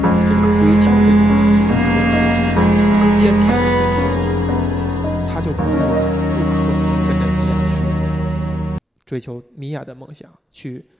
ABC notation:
X:1
M:3/4
L:1/8
Q:1/4=61
K:Ebm
V:1 name="String section"
[A,EA]6- | [A,EA]6 | [DEB]6 |]
V:2 name="Upright piano"
F,, A C D C, E | F,, A C D C E | [E,,E,DEBe]6 |]
V:3 name="Cello" clef=bass
A,4 B,2 | A,2 C z3 | G,6 |]
V:4 name="Double bass" clef=bass
F,,,6- | F,,,6 | E,,6 |]